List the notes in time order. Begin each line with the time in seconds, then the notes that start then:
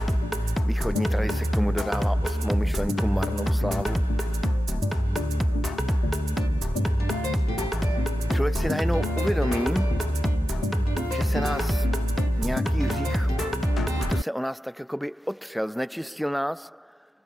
Already playing: D4
0.00 A1
0.08 kick, djembe tone, shaker
0.22 A3 D4 F4 D5
0.32 cross-stick, djembe tone, shaker
0.48 shaker
0.56 A3 D4 F4 C5, kick, djembe tone, shaker
0.81 D1, djembe tone, shaker
0.95 G2 A3 D4 F4 D5, shaker
1.05 kick, cross-stick, djembe tone, shaker
1.29 D2 A3 D4 F4 D5, cross-stick, djembe tone, shaker
1.44 shaker
1.53 kick, djembe tone, shaker
1.68 A3 D4 F4 A4
1.77 djembe slap, djembe tone, djembe bass, shaker
1.92 C2, cross-stick, shaker
2.02 kick, djembe tone, shaker
2.16 D2 A3 D4 F4 D5
2.25 cross-stick, djembe tone, shaker
2.41 shaker
2.50 D2 A3 D4 F4 C5, kick, djembe tone, shaker
2.74 D1, djembe tone, shaker
2.88 G2 A3 D4 F4 D5, shaker
2.98 kick, cross-stick, djembe tone, shaker
3.22 D2 A3 D4 F4 D5, cross-stick, djembe tone, shaker
3.38 shaker
3.46 kick, djembe tone, djembe bass, shaker
3.61 A1 A3 D4 F4 A4
3.71 djembe tone, djembe bass, shaker
3.85 A1, cross-stick, djembe slap, shaker
3.95 kick, djembe tone, shaker
4.09 A3 D4 F4 D5
4.19 cross-stick, djembe tone, shaker
4.34 shaker
4.43 A3 D4 F4 C5, kick, djembe tone, shaker
4.68 D1, djembe tone, shaker
4.82 G2 A3 D4 F4 D5, shaker
4.92 kick, cross-stick, djembe tone, shaker
5.16 D2 A3 D4 F4 D5, cross-stick, djembe tone, shaker
5.31 shaker
5.40 kick, djembe tone, shaker
5.54 A3 D4 F4 A4
5.64 djembe slap, djembe tone, djembe bass, shaker
5.78 C2, cross-stick, shaker
5.88 kick, djembe tone, shaker
6.03 D2 A3 D4 F4 D5
6.13 cross-stick, djembe tone, shaker
6.28 shaker
6.37 D2 A3 C4 D4 F4 C5, kick, djembe tone, shaker
6.61 D1, djembe tone, shaker
6.75 G2 A3 C4 F4 D5, shaker
6.85 kick, cross-stick, djembe tone, shaker
7.00 D4
7.09 D2 A3 C4 F4 D5, cross-stick, djembe tone, shaker
7.24 C5, shaker
7.34 kick, djembe tone, djembe bass, shaker
7.48 A1 A3 C4 F4 G4 A4
7.58 G4, djembe tone, djembe bass, shaker
7.72 A1, cross-stick, djembe slap, shaker
7.82 D5, kick, djembe tone, shaker
7.96 A3 C4 F4 D5
8.06 cross-stick, djembe tone, shaker
8.21 shaker
8.30 A3 C4 D4 F4 C5, kick, djembe tone, shaker
8.55 D1, djembe tone, shaker
8.69 G2 A3 C4 F4 D5, shaker
8.79 kick, cross-stick, djembe tone, shaker
8.93 D4
9.02 D2 A3 C4 F4 D5, cross-stick, djembe tone, shaker
9.17 C5, shaker
9.27 kick, djembe tone, shaker
9.42 A3 C4 F4 G4 A4
9.51 G4, djembe slap, djembe tone, djembe bass, shaker
9.66 C2, cross-stick, shaker
9.75 D5, kick, djembe tone, shaker
9.90 D2 A3 C4 F4 D5
10.00 cross-stick, djembe tone, shaker
10.15 shaker
10.24 D2 A3 C4 D4 F4 C5, kick, djembe tone, shaker
10.48 D1, djembe tone, shaker
10.62 G2 A3 C4 F4 D5, shaker
10.72 kick, cross-stick, djembe tone, shaker
10.87 D4
10.96 D2 A3 C4 F4 D5, cross-stick, djembe tone, shaker
11.11 C5, shaker
11.21 kick, djembe tone, djembe bass, shaker
11.35 A1 A3 C4 F4 G4 A4
11.44 G4, djembe tone, djembe bass, shaker
11.59 A1, cross-stick, djembe slap, shaker
11.69 D5, kick, djembe tone, shaker
11.83 A3 C4 F4 D5
11.93 cross-stick, djembe tone, shaker
12.08 shaker
12.17 A3 C4 D4 F4 C5, kick, djembe tone, shaker
12.42 D1, djembe tone, shaker
12.56 G2 A3 C4 F4 D5, shaker
12.65 kick, cross-stick, djembe tone, shaker
12.80 D4
12.90 D2 A3 C4 F4 D5, cross-stick, djembe tone, shaker
13.05 C5, shaker
13.14 kick, djembe tone, shaker
13.29 A3 C4 F4 G4 A4
13.38 A4, djembe slap, djembe tone, djembe bass, shaker
13.53 C2, cross-stick, shaker
13.63 D4, kick, djembe tone, shaker
13.77 A3 C4 F4 D5, djembe slap
13.87 D2 C4, cross-stick, djembe tone, shaker
14.01 D1, djembe slap, shaker
14.11 D2 A3 D4 F4 C5, kick, djembe tone, shaker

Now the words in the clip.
Východní tradice k tomu dodává osmou myšlenku marnou slávu. Člověk si najednou uvědomí, že se nás nějaký hřích, buď to se o nás tak jakoby otřel, znečistil nás,